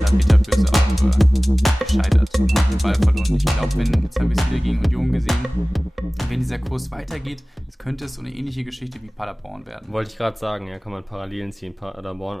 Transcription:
0.00 0.28 C2 medium
0.07 open hi-hat loud
0.07 shaker medium
0.22 closed hi-hat medium
0.22 shaker soft
0.30 0.42 C2 loud
0.30 kick loud
0.30 shaker soft
0.44 closed hi-hat soft
0.52 0.96 C2 medium
0.52 cross-stick medium
0.52 open hi-hat medium
0.52 shaker medium
0.67 closed hi-hat medium
0.67 shaker soft
0.75 kick loud
0.75 clap loud
0.75 shaker soft
0.90 closed hi-hat soft
0.98 1.64 C2 loud
0.98 open hi-hat loud
0.98 shaker medium
1.13 closed hi-hat medium
1.13 shaker soft
1.21 kick loud
1.21 shaker soft
1.36 closed hi-hat soft
1.36 shaker soft
1.43 open hi-hat medium
1.43 shaker medium
1.58 closed hi-hat medium
1.58 shaker soft
1.66 kick loud
1.66 clap loud
1.66 shaker soft
1.81 cross-stick medium
1.89 2.09 C2 medium
1.89 open hi-hat loud
1.89 shaker medium
2.04 closed hi-hat medium
2.04 shaker soft
2.12 2.24 C2 loud
2.12 kick loud
2.12 shaker soft
2.27 closed hi-hat soft
2.34 2.78 C2 medium
2.34 cross-stick medium
2.34 open hi-hat medium
2.34 shaker medium
2.49 closed hi-hat medium
2.49 claves medium
2.49 shaker soft
2.57 kick loud
2.57 clap loud
2.57 shaker soft
2.72 open hi-hat medium
2.72 shaker soft
2.80 3.27 C2 medium
2.80 open hi-hat medium
2.80 shaker medium
2.95 closed hi-hat medium
2.95 shaker soft
3.02 kick loud
3.02 shaker soft
3.17 closed hi-hat soft
3.17 claves medium
3.17 shaker soft
3.25 3.91 G1 loud
3.25 open hi-hat medium
3.25 shaker medium
3.40 closed hi-hat medium
3.40 shaker soft
3.48 kick loud
3.48 clap loud
3.48 claves medium
3.48 shaker soft
3.63 cross-stick medium
3.63 shaker soft
3.71 open hi-hat loud
3.71 shaker medium
3.86 closed hi-hat medium
3.86 shaker soft
3.93 4.06 A#1 medium
3.93 kick loud
4.16 4.59 A#1 medium
4.16 cross-stick medium
4.39 kick loud
4.39 clap loud
4.62 5.28 A#1 loud
4.84 kick loud
5.30 kick loud
5.30 clap loud
5.45 cross-stick medium
5.53 5.73 A#1 medium
5.75 5.88 A#1 loud
5.75 kick loud
5.98 6.41 A#1 medium
5.98 cross-stick medium
6.21 kick loud
6.21 clap loud
6.44 6.90 A#1 loud
6.66 kick loud
6.89 7.32 F1 medium
7.12 kick loud
7.12 clap loud
7.27 cross-stick medium
7.57 7.69 D#1 loud
7.57 kick loud
7.80 8.23 D#1 medium
7.80 cross-stick medium
8.03 kick loud
8.03 clap loud
8.25 8.91 D#1 medium
8.48 kick loud
8.93 kick loud
8.93 clap loud
9.08 cross-stick medium
9.16 9.36 D#1 medium
9.39 9.51 D#1 medium
9.39 kick loud
9.62 10.05 D#1 medium
9.62 cross-stick medium
9.84 kick loud
9.84 clap loud
10.07 10.50 D#1 loud
10.30 kick loud
10.75 kick loud
10.75 clap loud
10.90 11.14 A#1 medium
10.90 cross-stick medium
11.13 11.19 D#1 medium

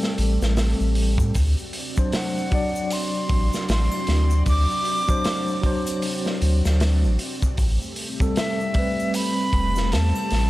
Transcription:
0.00 1.32 G3 medium
0.00 1.31 A3 medium
0.00 1.31 C4 medium
0.00 1.33 C4 medium
0.00 1.31 G4 medium
0.00 1.34 A4 loud
0.00 snare soft
0.00 shaker soft
0.18 0.39 A1 medium
0.18 open hi-hat medium
0.42 0.75 A1 loud
0.42 snare soft
0.42 shaker medium
0.57 snare loud
0.57 open hi-hat medium
0.57 shaker medium
0.80 1.20 A1 medium
0.80 shaker soft
0.95 open hi-hat medium
1.18 1.33 A2 medium
1.18 kick loud
1.18 shaker medium
1.34 1.56 D2 medium
1.34 7.54 C4 medium
1.34 7.54 F#4 medium
1.34 7.54 D5 medium
1.34 kick loud
1.34 open hi-hat medium
1.34 shaker medium
1.58 shaker soft
1.73 open hi-hat medium
1.96 2.48 F#3 medium
1.96 2.48 D4 medium
1.96 2.49 C5 medium
1.96 kick medium
1.96 shaker medium
2.12 2.94 F#5 medium
2.12 snare loud
2.12 open hi-hat loud
2.12 shaker medium
2.37 shaker soft
2.50 5.02 F#3 medium
2.50 5.04 D4 medium
2.50 kick loud
2.50 open hi-hat medium
2.55 5.05 D5 medium
2.75 shaker medium
2.90 3.70 C6 medium
2.90 open hi-hat medium
2.90 triangle medium
2.90 shaker medium
3.14 shaker soft
3.29 3.50 A1 medium
3.29 kick medium
3.29 open hi-hat medium
3.53 snare soft
3.53 shaker medium
3.69 3.89 A1 medium
3.69 4.43 C6 loud
3.69 snare loud
3.69 open hi-hat medium
3.69 shaker medium
3.92 triangle medium
3.92 shaker soft
4.07 4.43 D2 medium
4.07 snare medium
4.07 open hi-hat medium
4.30 shaker medium
4.46 4.67 D2 medium
4.46 5.99 D6 loud
4.46 kick loud
4.46 open hi-hat medium
4.46 shaker medium
4.70 shaker soft
4.85 open hi-hat medium
5.08 5.59 F#3 medium
5.08 5.60 D4 medium
5.08 5.60 C5 loud
5.08 kick medium
5.08 shaker medium
5.24 snare loud
5.24 open hi-hat medium
5.24 shaker medium
5.48 shaker soft
5.61 7.15 F#3 loud
5.61 7.16 D4 medium
5.61 kick loud
5.61 open hi-hat medium
5.66 7.17 C5 loud
5.87 closed hi-hat soft
5.87 triangle medium
5.87 shaker medium
6.02 open hi-hat medium
6.02 shaker medium
6.26 snare soft
6.26 shaker soft
6.42 6.62 D2 medium
6.42 open hi-hat medium
6.65 7.06 D2 medium
6.65 snare soft
6.65 triangle medium
6.65 shaker medium
6.80 snare loud
6.80 open hi-hat medium
6.80 shaker medium
7.04 7.18 A1 medium
7.04 shaker soft
7.19 open hi-hat medium
7.42 kick loud
7.42 shaker medium
7.57 7.79 A1 loud
7.57 10.50 A3 medium
7.57 10.50 C4 medium
7.57 10.50 G4 medium
7.57 kick medium
7.57 open hi-hat medium
7.57 shaker medium
7.82 shaker soft
7.96 open hi-hat medium
8.20 8.71 G3 medium
8.20 8.71 C4 medium
8.20 8.72 A4 medium
8.20 kick loud
8.20 shaker medium
8.36 9.17 E5 loud
8.36 snare loud
8.36 open hi-hat medium
8.36 shaker medium
8.60 shaker soft
8.73 10.50 G3 medium
8.73 10.50 C4 medium
8.73 kick medium
8.73 open hi-hat medium
8.78 10.50 B4 medium
8.99 shaker medium
9.14 9.94 B5 loud
9.14 open hi-hat medium
9.14 triangle medium
9.14 shaker medium
9.37 shaker soft
9.53 9.94 E1 medium
9.53 kick loud
9.53 open hi-hat medium
9.76 snare soft
9.76 shaker medium
9.92 10.13 E2 medium
9.92 10.50 A5 loud
9.92 snare loud
9.92 open hi-hat medium
9.92 shaker medium
10.15 triangle medium
10.15 shaker soft
10.30 10.50 A1 medium
10.30 snare soft
10.30 open hi-hat medium

